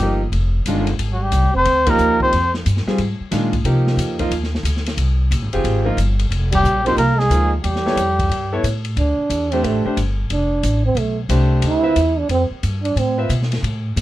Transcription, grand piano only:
0.02 0.20 F3 medium
0.02 0.20 A#3 medium
0.02 0.20 D#4 medium
0.02 0.20 G4 medium
0.67 0.86 D#3 medium
0.67 0.86 G#3 medium
0.67 0.86 D4 medium
0.67 0.86 F4 medium
1.87 2.30 F3 medium
1.87 2.30 A#3 medium
1.87 2.30 D#4 medium
1.87 2.30 G4 medium
2.87 2.98 G3 medium
2.87 2.98 C4 medium
2.87 2.98 F4 medium
2.87 2.98 G#4 medium
3.31 3.51 D#3 medium
3.31 3.51 G#3 medium
3.31 3.51 D4 medium
3.31 3.51 F4 medium
3.65 4.15 F3 medium
3.65 4.16 A#3 medium
3.65 4.15 D#4 medium
3.65 4.16 G4 medium
4.19 4.30 F3 medium
4.19 4.30 A#3 medium
4.19 4.30 D#4 medium
4.19 4.31 F4 medium
5.53 5.84 C4 medium
5.53 5.84 F4 medium
5.53 5.84 G4 medium
5.53 5.84 G#4 medium
5.85 5.97 F3 medium
5.85 5.96 A#3 medium
5.85 5.97 D#4 medium
5.85 5.97 F4 medium
6.86 6.97 F3 medium
6.86 6.97 A#3 medium
6.86 6.97 D#4 medium
6.86 6.97 G4 medium
7.31 7.50 F3 medium
7.31 7.50 A#3 medium
7.31 7.50 D#4 medium
7.31 7.50 F4 medium
7.86 7.96 B3 medium
7.86 7.97 E4 medium
7.86 7.97 A4 medium
7.86 7.97 C#5 medium
8.53 8.63 B3 medium
8.53 8.63 E4 medium
8.53 8.63 A4 medium
8.53 8.64 C#5 medium
9.52 9.83 A3 medium
9.52 9.83 D4 medium
9.52 9.84 G4 medium
9.52 9.84 C5 medium
9.85 9.96 A3 medium
9.85 9.96 D4 medium
9.85 9.96 G4 medium
9.85 9.97 C5 medium
11.29 11.80 A3 medium
11.29 11.80 D4 medium
11.29 11.80 G4 medium
11.29 11.81 C5 medium
11.83 11.95 C4 medium
11.83 11.95 F4 medium
11.83 11.95 B4 medium
11.83 11.95 E5 medium
13.18 13.29 C4 medium
13.18 13.29 F4 medium
13.18 13.29 B4 medium
13.18 13.29 E5 medium

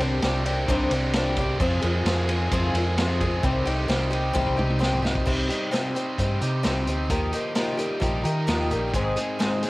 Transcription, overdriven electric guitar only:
0.00 0.22 C3 medium
0.00 0.20 D#3 medium
0.00 0.21 G3 medium
0.00 0.23 C4 medium
0.00 0.23 G4 medium
0.21 0.46 D#3 medium
0.21 0.45 G3 medium
0.21 0.45 C4 medium
0.21 0.43 G4 medium
0.44 0.92 C3 medium
0.44 0.65 D#3 medium
0.44 0.67 G3 medium
0.44 0.69 C4 medium
0.44 0.69 G4 loud
0.67 0.91 D#3 medium
0.67 0.91 G3 medium
0.67 0.91 C4 medium
0.67 0.89 G4 medium
0.90 1.38 C3 medium
0.90 1.11 D#3 medium
0.90 1.12 G3 medium
0.90 1.14 C4 medium
0.90 1.14 G4 medium
1.12 1.58 D#3 medium
1.12 1.37 G3 medium
1.12 1.36 C4 medium
1.12 1.34 G4 medium
1.35 1.59 G3 medium
1.35 1.61 C4 medium
1.35 1.58 G4 medium
1.58 2.05 F2 medium
1.58 2.05 C3 medium
1.58 1.83 F3 loud
1.58 1.82 G#3 medium
1.58 1.82 C4 loud
1.58 1.80 G#4 loud
1.81 2.03 F3 medium
1.81 2.04 G#3 medium
1.81 2.06 C4 medium
1.81 2.06 G#4 medium
2.04 2.28 F3 medium
2.04 2.28 G#3 medium
2.04 2.28 C4 medium
2.04 2.26 G#4 medium
2.27 2.76 F2 medium
2.27 2.75 C3 medium
2.27 2.50 F3 medium
2.27 2.51 G#3 medium
2.27 2.53 C4 medium
2.27 2.53 G#4 loud
2.51 2.75 F3 medium
2.51 2.73 G#3 medium
2.51 2.74 C4 medium
2.51 2.72 G#4 medium
2.74 3.22 F2 medium
2.74 3.21 C3 medium
2.74 2.95 F3 medium
2.74 2.96 G#3 medium
2.74 2.98 C4 medium
2.74 2.99 G#4 medium
2.97 3.21 F3 medium
2.97 3.21 G#3 medium
2.97 3.20 C4 medium
2.97 3.19 G#4 medium
3.20 3.43 F3 medium
3.20 3.43 G#3 medium
3.20 3.44 C4 medium
3.20 3.42 G#4 medium
3.42 3.89 C3 medium
3.42 3.86 D#3 medium
3.42 3.67 G3 medium
3.42 3.66 C4 medium
3.42 3.64 G4 loud
3.65 3.88 G3 medium
3.65 3.89 C4 medium
3.65 3.90 G4 medium
3.88 4.12 D#3 medium
3.88 4.12 G3 medium
3.88 4.11 C4 medium
3.88 4.10 G4 medium
4.11 4.59 C3 medium
4.11 4.33 D#3 medium
4.11 4.34 G3 medium
4.11 4.35 C4 medium
4.11 4.36 G4 medium
4.34 4.59 D#3 medium
4.34 4.58 G3 medium
4.34 4.57 C4 medium
4.34 4.56 G4 medium
4.57 5.05 C3 medium
4.57 4.79 D#3 medium
4.57 4.80 G3 medium
4.57 4.81 C4 medium
4.57 4.82 G4 medium
4.80 5.25 D#3 medium
4.80 5.04 G3 medium
4.80 5.03 C4 medium
4.80 5.01 G4 medium
5.02 5.26 G3 medium
5.02 5.25 C4 medium
5.02 5.24 G4 medium
5.26 6.41 C3 medium
5.49 5.70 G3 medium
5.71 6.87 G3 medium
5.95 6.85 C4 medium
6.18 6.64 D#4 medium
6.41 7.10 G4 medium
6.64 7.36 D#4 medium
6.86 7.10 C4 medium
7.11 8.25 D#3 medium
7.33 7.54 F3 medium
7.55 8.71 F3 medium
7.79 8.68 G3 medium
8.01 8.46 D#4 medium
8.24 8.94 A#4 medium
8.48 8.94 D#4 medium
8.70 8.94 G3 medium
8.93 9.69 G#2 medium
9.17 9.69 D#3 medium
9.40 9.69 G#3 medium
9.63 9.69 C4 medium

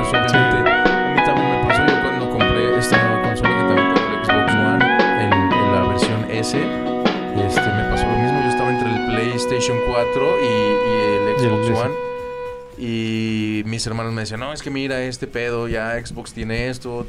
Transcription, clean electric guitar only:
0.00 0.12 E4 medium
0.00 0.11 C#5 medium
0.14 0.33 F#4 medium
0.14 0.34 D#5 medium
0.34 0.64 B4 medium
0.34 0.65 F#5 medium
0.66 1.15 A#4 medium
0.66 1.14 F#5 loud
1.18 1.66 B4 medium
1.18 1.70 G#5 medium
1.70 2.18 A#4 medium
1.70 2.18 F#5 medium
2.41 2.89 F#4 medium
2.41 2.94 D#5 medium
2.94 3.32 F#4 medium
2.94 3.32 C#5 medium
3.45 3.74 C#4 medium
3.45 3.77 A#4 medium
3.77 4.25 E4 medium
3.77 4.30 C#5 medium
4.29 4.47 F#4 medium
4.29 4.48 D#5 medium
4.48 4.77 A#4 medium
4.48 4.77 F#5 medium
4.81 5.28 B4 medium
4.81 5.32 G#5 medium
5.32 5.50 C#5 medium
5.32 5.52 A#5 loud
5.52 7.02 D#5 medium
5.52 7.02 B5 medium
7.58 12.21 F#5 medium

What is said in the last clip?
eso obviamente... Sí. A mí también me pasó, yo cuando compré esta nueva consola, que también tengo el Xbox One, el, el- la versión S, este, me pasó lo mismo, yo estaba entre el PlayStation 4 y, y el Xbox. One. Y mis hermanos me decían, no, es que mira este pedo, ya Xbox tiene esto,